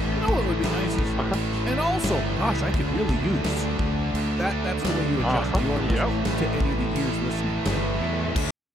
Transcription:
Already playing: fingered electric bass A1, distorted electric guitar A2 E3 A3
0.28 fingered electric bass A1, distorted electric guitar E3 A3, kick
0.63 fingered electric bass A1, distorted electric guitar A2 E3, snare, crash
0.67 distorted electric guitar A3
0.98 fingered electric bass A1, kick
1.33 fingered electric bass A1, crash
1.52 snare
1.68 distorted electric guitar E3 A3
2.03 fingered electric bass G1, distorted electric guitar A2 E3 A3, snare, crash
2.39 fingered electric bass C#2, distorted electric guitar E3 A3
2.73 fingered electric bass D2, distorted electric guitar D3 A3 D4, kick, crash
3.08 fingered electric bass D2, distorted electric guitar A3 D4, kick
3.43 fingered electric bass D2, distorted electric guitar D3 A3 D4, snare, crash
3.79 fingered electric bass D2, kick
4.14 fingered electric bass D2, crash
4.48 distorted electric guitar A3 D4
4.83 fingered electric bass D2, distorted electric guitar D3 A3 D4, snare, crash
5.18 fingered electric bass B1, distorted electric guitar A3 D4
5.53 fingered electric bass A1, distorted electric guitar A2 E3 A3, kick, crash
5.89 fingered electric bass A1, distorted electric guitar E3 A3, kick
6.24 fingered electric bass A1, distorted electric guitar A2 E3 A3, snare, crash
6.60 fingered electric bass A1, kick
6.95 fingered electric bass A1, crash
7.30 distorted electric guitar E3 A3
7.64 fingered electric bass G1, distorted electric guitar A2 E3 A3, snare, crash
7.98 fingered electric bass E2, distorted electric guitar E3 A3
8.34 fingered electric bass D2, distorted electric guitar D3 A3 D4, kick, crash

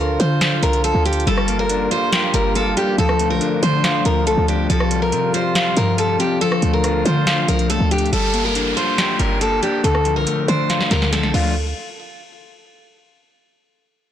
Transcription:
Already playing: 808-style bass D2, brass ensemble D3 F3 F4, steel-string acoustic guitar A#4
0.20 808-style bass D3, steel-string acoustic guitar C5, closed hi-hat
0.41 finger snap, snare, closed hi-hat
0.63 808-style bass C2, steel-string acoustic guitar A#4, closed hi-hat
0.73 closed hi-hat
0.84 steel-string acoustic guitar A4, closed hi-hat
0.95 808-style bass D2
1.05 steel-string acoustic guitar G4, closed hi-hat
1.13 closed hi-hat
1.20 closed hi-hat
1.27 808-style bass G1, brass ensemble G3 A#3, clean electric guitar G3, steel-string acoustic guitar A4, closed hi-hat
1.38 cross-stick
1.48 clean electric guitar A#3, closed hi-hat
1.59 steel-string acoustic guitar A#4
1.69 clean electric guitar D4, closed hi-hat
1.91 clean electric guitar F4, steel-string acoustic guitar C5, closed hi-hat
2.12 clean electric guitar G4, finger snap, snare, closed hi-hat
2.34 808-style bass G1, clean electric guitar G3, steel-string acoustic guitar A#4, closed hi-hat
2.55 clean electric guitar A#3, steel-string acoustic guitar A4, closed hi-hat
2.77 clean electric guitar D4, steel-string acoustic guitar G4, closed hi-hat
2.98 808-style bass D2, brass ensemble D3 F3, clean electric guitar F3, steel-string acoustic guitar A4, closed hi-hat
3.09 cross-stick
3.19 clean electric guitar A3, closed hi-hat
3.30 808-style bass C2, steel-string acoustic guitar A#4
3.41 clean electric guitar D4, closed hi-hat
3.62 808-style bass D3, clean electric guitar F4, steel-string acoustic guitar C5, closed hi-hat
3.84 clean electric guitar F5, finger snap, snare, closed hi-hat
4.05 808-style bass D2, clean electric guitar F3, steel-string acoustic guitar A#4, closed hi-hat
4.27 808-style bass C2, clean electric guitar A3, steel-string acoustic guitar A4, closed hi-hat
4.38 808-style bass D2
4.48 clean electric guitar D4, steel-string acoustic guitar G4, closed hi-hat
4.70 808-style bass C2, brass ensemble C3 G3 F4, clean electric guitar F3, steel-string acoustic guitar A4, closed hi-hat
4.80 cross-stick
4.91 clean electric guitar G3, closed hi-hat
5.02 steel-string acoustic guitar A#4
5.12 808-style bass C3, clean electric guitar C4, closed hi-hat
5.34 clean electric guitar F4, steel-string acoustic guitar C5, closed hi-hat
5.55 clean electric guitar F5, finger snap, snare, closed hi-hat
5.77 808-style bass G2, clean electric guitar F3, steel-string acoustic guitar A#4, closed hi-hat
5.98 clean electric guitar G3, steel-string acoustic guitar A4, closed hi-hat
6.19 clean electric guitar C4, steel-string acoustic guitar G4, closed hi-hat
6.41 brass ensemble D3 F3 F4, clean electric guitar F3, steel-string acoustic guitar A4, closed hi-hat
6.52 cross-stick
6.62 808-style bass D2, clean electric guitar A3, closed hi-hat
6.73 steel-string acoustic guitar A#4
6.84 clean electric guitar D4, cross-stick, closed hi-hat
7.06 808-style bass D3, clean electric guitar F4, steel-string acoustic guitar C5, closed hi-hat
7.27 clean electric guitar F5, finger snap, snare, closed hi-hat
7.48 808-style bass C2, clean electric guitar F3, steel-string acoustic guitar A#4, closed hi-hat
7.59 closed hi-hat
7.70 clean electric guitar A3, steel-string acoustic guitar A4, closed hi-hat
7.80 808-style bass D2
7.91 clean electric guitar D4, steel-string acoustic guitar G4, closed hi-hat
7.98 closed hi-hat
8.06 closed hi-hat
8.12 808-style bass G1, clean electric guitar G3, steel-string acoustic guitar A4, closed hi-hat, downlifter
8.34 clean electric guitar A#3, closed hi-hat
8.45 steel-string acoustic guitar A#4
8.55 clean electric guitar D4, closed hi-hat
8.77 clean electric guitar F4, steel-string acoustic guitar C5, closed hi-hat
8.98 clean electric guitar G4, finger snap, snare, closed hi-hat
9.19 808-style bass G1, clean electric guitar G3, steel-string acoustic guitar A#4, closed hi-hat
9.41 clean electric guitar A#3, steel-string acoustic guitar A4, closed hi-hat
9.63 clean electric guitar D4, steel-string acoustic guitar G4, closed hi-hat
9.84 808-style bass D2, clean electric guitar D3, steel-string acoustic guitar A4, closed hi-hat
9.95 cross-stick
10.05 clean electric guitar F3, closed hi-hat
10.16 808-style bass C2, steel-string acoustic guitar A#4
10.27 clean electric guitar A3, closed hi-hat
10.48 808-style bass D3, clean electric guitar D4, steel-string acoustic guitar C5, closed hi-hat
10.70 clean electric guitar F4, snare, closed hi-hat
10.81 snare
10.91 808-style bass D2, clean electric guitar D3, steel-string acoustic guitar A#4, snare, closed hi-hat
11.02 snare
11.13 clean electric guitar F3, steel-string acoustic guitar A4, snare, closed hi-hat
11.23 808-style bass C2, snare
11.34 808-style bass D2, clean electric guitar F3 A3 D4 F4, steel-string acoustic guitar F4, crash

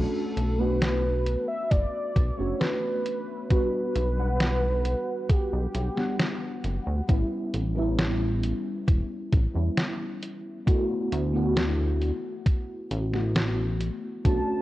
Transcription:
Already playing: fm electric piano A3 C#4 D4 F#4, soft synth lead A4
0.37 analog synth bass B1, closed hi-hat
0.58 fm electric piano A3 B3 D4 F#4, soft synth lead B4
0.82 snare, closed hi-hat
1.27 closed hi-hat
1.48 soft synth lead E5
1.71 analog synth bass F#1, soft synth lead D5, kick, closed hi-hat
2.16 analog synth bass B1, kick, closed hi-hat
2.37 analog synth bass F#1, fm electric piano A3 C#4 D4 F#4, soft synth lead C#5
2.60 soft synth lead B4, snare, closed hi-hat
3.06 closed hi-hat
3.50 fm electric piano G3 B3 D4 F#4, soft synth lead B4, kick, closed hi-hat
3.95 analog synth bass B1, closed hi-hat
4.17 fm electric piano G3 B3 D4 F#5
4.40 snare, closed hi-hat
4.85 closed hi-hat
5.29 soft synth lead G4, kick, closed hi-hat
5.52 analog synth bass B1
5.75 analog synth bass B1, closed hi-hat
5.96 fm electric piano G3 B3 D4 F#5, snare
6.19 snare, closed hi-hat
6.64 analog synth bass F#1, closed hi-hat
6.87 analog synth bass D2
7.08 analog synth bass A1, fm electric piano G3 B3 C#4 E4, kick, closed hi-hat
7.54 analog synth bass A1, closed hi-hat
7.75 fm electric piano G3 B3 C#4 E4
7.98 snare, closed hi-hat
8.43 closed hi-hat
8.88 analog synth bass E1, kick, closed hi-hat
9.33 analog synth bass A1, kick, closed hi-hat
9.54 analog synth bass E2, fm electric piano G3 B3 C#4 E4
9.78 snare, closed hi-hat
10.23 closed hi-hat
10.66 fm electric piano A3 B3 E4 F#4, kick, closed hi-hat
11.12 analog synth bass D2, closed hi-hat
11.33 fm electric piano A3 B3 E4 F#4
11.57 snare, closed hi-hat
12.02 closed hi-hat
12.46 kick, closed hi-hat
12.91 analog synth bass A1, closed hi-hat
13.12 fm electric piano A3 B3 E4 F#4, snare
13.36 snare, closed hi-hat
13.81 closed hi-hat
14.25 analog synth bass B1, fm electric piano A3 C#4 D4 F#4, soft synth lead A5, kick, closed hi-hat

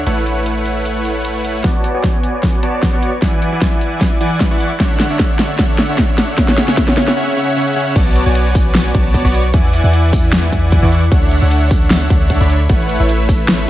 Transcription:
0.06 808-style bass A1, supersaw synth A3 E4 B4 C#5 F#5, closed hi-hat
0.26 closed hi-hat
0.46 closed hi-hat
0.66 closed hi-hat
0.85 closed hi-hat
1.05 closed hi-hat
1.25 closed hi-hat
1.44 closed hi-hat
1.64 808-style bass B1, supersaw synth B3 F#4 C#5 D5 A5, kick, snare, closed hi-hat
1.84 closed hi-hat
1.94 808-style bass B1, supersaw synth B3 F#4 C#5 D5 G#5
2.04 kick, snare, closed hi-hat
2.23 closed hi-hat
2.43 kick, snare, closed hi-hat
2.63 808-style bass B1, supersaw synth B3 F#4 C#5 D5 A5, closed hi-hat
2.83 kick, snare, closed hi-hat
2.93 808-style bass B1, supersaw synth B3 F#4 C#5 D5 C#6
3.02 closed hi-hat
3.22 808-style bass E2, supersaw synth E3 E4 D5 F#5 G#5, kick, snare, closed hi-hat
3.42 closed hi-hat
3.52 808-style bass E2, supersaw synth E3 E4 D5 F#5 G#5
3.61 kick, snare, closed hi-hat
3.81 closed hi-hat
4.01 kick, snare, closed hi-hat
4.21 808-style bass E2, supersaw synth E3 E4 D5 F#5 G#5, closed hi-hat
4.40 kick, snare, closed hi-hat
4.51 808-style bass E2, supersaw synth E3 E4 D5 F#5 C#6
4.60 closed hi-hat
4.80 supersaw synth D3 D4 C#5 E5 F#5, kick, snare, closed hi-hat
5.00 snare, closed hi-hat
5.10 808-style bass D2, supersaw synth D3 D4 C#5 E5 F#5
5.19 kick, snare, closed hi-hat
5.39 snare, closed hi-hat
5.59 supersaw synth D3 D4 C#5 E5 F#5, kick, snare, closed hi-hat
5.78 snare, closed hi-hat
5.89 808-style bass D2, supersaw synth D3 D4 C#5 E5 F#5
5.98 kick, snare, closed hi-hat
6.18 snare, closed hi-hat
6.38 supersaw synth C#3 C#4 C#5 E5 F#5, kick, snare, closed hi-hat
6.48 snare
6.58 snare, closed hi-hat
6.68 supersaw synth C#3 C#4 C#5 E5 F#5, snare
6.77 supersaw synth C#3 C#4 C#5 E5 F#5, kick, snare, closed hi-hat
6.88 snare
6.97 snare, closed hi-hat
7.07 supersaw synth C#3 C#4 C#5 E5 F#5, snare
7.17 supersaw synth C#3 C#4 C#5 E5 F#5
7.37 supersaw synth C#3 C#4 C#5 E5 F#5
7.56 supersaw synth C#3 C#4 C#5 E5 F#5
7.76 supersaw synth C#3 C#4 C#5 E5 F#5
7.96 808-style bass B1, supersaw synth B3 F#4 C#5 D5 A5, kick, closed hi-hat, crash
8.16 closed hi-hat
8.26 808-style bass B1, supersaw synth B3 F#4 C#5 D5 G#5
8.35 closed hi-hat
8.55 kick, open hi-hat
8.75 snare, closed hi-hat
8.94 808-style bass B1, supersaw synth B3 F#4 C#5 D5 A5, kick, closed hi-hat
9.14 kick, closed hi-hat
9.25 808-style bass B1, supersaw synth B3 F#4 C#5 D5 C#6
9.34 closed hi-hat
9.54 808-style bass E2, supersaw synth E3 E4 D5 F#5 G#5, kick, closed hi-hat
9.73 closed hi-hat
9.84 808-style bass E2, supersaw synth E3 E4 D5 F#5 G#5
9.93 closed hi-hat
10.13 kick, open hi-hat
10.33 snare, closed hi-hat
10.52 808-style bass E2, supersaw synth E3 E4 D5 F#5 G#5, kick, closed hi-hat
10.72 kick, closed hi-hat
10.83 808-style bass E2, supersaw synth E3 E4 D5 F#5 C#6
10.92 closed hi-hat
11.12 808-style bass D2, supersaw synth D3 D4 C#5 E5 F#5, kick, closed hi-hat
11.31 closed hi-hat
11.42 808-style bass D2, supersaw synth D3 D4 C#5 E5 F#5
11.51 closed hi-hat
11.71 kick, open hi-hat
11.90 snare, closed hi-hat
12.10 808-style bass D2, supersaw synth D3 D4 C#5 E5 F#5, kick, closed hi-hat
12.30 kick, closed hi-hat
12.41 808-style bass D2, supersaw synth D3 D4 C#5 E5 B5
12.50 closed hi-hat
12.69 808-style bass A1, supersaw synth A3 E4 B4 C#5 F#5, kick, closed hi-hat
12.89 closed hi-hat
13.00 808-style bass A1, supersaw synth A3 E4 B4 C#5 E5
13.09 closed hi-hat
13.29 kick, open hi-hat
13.48 snare, closed hi-hat

